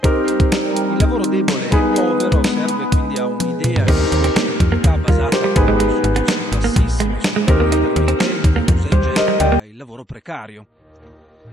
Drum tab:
CC |----------------|----------------|x---------------|----------------|
HH |x-xxx-x-x-x-x-x-|x-xxx-x-x-x-x-x-|x-xxx-x-x-x-x-x-|x-xxx-x-x-x-x-x-|
SD |----o-------o---|----o-----------|----o-------o---|----o-------o---|
T1 |----------------|------------o---|----------------|----------------|
T2 |----------------|--------------o-|----------------|----------------|
FT |----------------|---------------o|----------------|----------------|
BD |o--o----o-----o-|---o----o-------|o-----o-o-o---o-|--------o-----o-|

CC |----------------|
HH |x-xxx-x-x-x-x-x-|
SD |----o-------o---|
T1 |----------------|
T2 |----------------|
FT |----------------|
BD |------o-o-o-----|